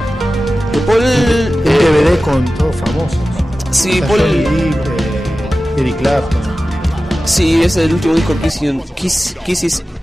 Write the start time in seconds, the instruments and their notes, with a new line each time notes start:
Already playing: fretless electric bass G1, analog synth pad D3 G3 A#3 G4, analog polysynth C5
0.07 synth arpeggio sound G5, closed hi-hat
0.20 fretless electric bass G1, analog polysynth A#4, synth arpeggio sound D5, closed hi-hat
0.34 synth arpeggio sound A#4, closed hi-hat
0.47 fretless electric bass G1, synth arpeggio sound A4, closed hi-hat
0.60 synth arpeggio sound G4, closed hi-hat
0.74 fretless electric bass G1, synth arpeggio sound D4, snare, closed hi-hat
0.87 synth arpeggio sound A#3, closed hi-hat
1.00 fretless electric bass G1, synth arpeggio sound A3, closed hi-hat
1.14 synth arpeggio sound A#3, closed hi-hat
1.27 fretless electric bass F1, analog synth pad C3 F3 F4, synth arpeggio sound F3, analog polysynth A4, kick, closed hi-hat
1.40 synth arpeggio sound A3, closed hi-hat
1.53 synth arpeggio sound C4, closed hi-hat
1.66 synth arpeggio sound F4, closed hi-hat
1.80 fretless electric bass F1, analog polysynth A4, synth arpeggio sound F5, snare, closed hi-hat
1.93 synth arpeggio sound A5, closed hi-hat
2.06 fretless electric bass F1, synth arpeggio sound C6, kick, closed hi-hat
2.20 synth arpeggio sound F6, closed hi-hat
2.33 fretless electric bass F1, synth arpeggio sound C6, closed hi-hat
2.46 synth arpeggio sound A5, closed hi-hat
2.60 fretless electric bass F1, synth arpeggio sound F5, kick, closed hi-hat
2.73 synth arpeggio sound F4, closed hi-hat
2.86 fretless electric bass F1, synth arpeggio sound C4, snare, closed hi-hat
2.99 synth arpeggio sound A3, closed hi-hat
3.13 fretless electric bass A#1, synth arpeggio sound F3, kick, open hi-hat
3.26 synth arpeggio sound A3, closed hi-hat
3.39 fretless electric bass C2, synth arpeggio sound E3, analog synth pad E3 G3 E4, kick, closed hi-hat
3.52 synth arpeggio sound G3, closed hi-hat
3.66 synth arpeggio sound C4, closed hi-hat
3.79 synth arpeggio sound E4, closed hi-hat
3.92 fretless electric bass C2, synth arpeggio sound E5, snare, closed hi-hat
4.05 synth arpeggio sound G5, closed hi-hat
4.19 fretless electric bass C2, analog polysynth D5, synth arpeggio sound C6, kick, closed hi-hat
4.32 synth arpeggio sound E6, closed hi-hat
4.45 fretless electric bass C2, analog polysynth C5, synth arpeggio sound C6, closed hi-hat
4.59 synth arpeggio sound G5, closed hi-hat
4.72 fretless electric bass C2, synth arpeggio sound E5, closed hi-hat
4.85 synth arpeggio sound E4, closed hi-hat
4.98 fretless electric bass C2, synth arpeggio sound C4, snare, closed hi-hat
5.12 synth arpeggio sound G3, closed hi-hat
5.25 fretless electric bass C2, synth arpeggio sound E3, closed hi-hat
5.38 synth arpeggio sound G3, closed hi-hat
5.52 fretless electric bass D2, analog synth pad D3 F3 A3 F4, synth arpeggio sound F3, analog polysynth A4, kick, closed hi-hat
5.65 synth arpeggio sound A3, closed hi-hat
5.78 synth arpeggio sound D4, closed hi-hat
5.91 synth arpeggio sound F4, closed hi-hat
6.05 fretless electric bass D2, analog polysynth A4, synth arpeggio sound F5, snare, closed hi-hat
6.18 synth arpeggio sound A5, closed hi-hat
6.31 fretless electric bass D2, synth arpeggio sound D6, kick, closed hi-hat
6.45 synth arpeggio sound F6, closed hi-hat
6.58 fretless electric bass D2, synth arpeggio sound D6, closed hi-hat
6.71 synth arpeggio sound A5, closed hi-hat
6.84 fretless electric bass D2, synth arpeggio sound F5, kick, closed hi-hat
6.97 synth arpeggio sound F4, closed hi-hat
7.11 fretless electric bass D2, synth arpeggio sound D4, snare, closed hi-hat
7.24 synth arpeggio sound A3, closed hi-hat
7.37 fretless electric bass F1, synth arpeggio sound F3, kick, closed hi-hat
7.51 synth arpeggio sound A3, closed hi-hat
7.64 fretless electric bass G1, synth arpeggio sound A3, analog synth pad A#3 G4, kick, closed hi-hat
7.77 synth arpeggio sound A#3, closed hi-hat
7.90 synth arpeggio sound D4, closed hi-hat
8.04 synth arpeggio sound G4, closed hi-hat
8.17 fretless electric bass G1, synth arpeggio sound A4, snare, closed hi-hat
8.30 synth arpeggio sound A#4, closed hi-hat
8.44 fretless electric bass G1, synth arpeggio sound D5, analog polysynth D5, kick, closed hi-hat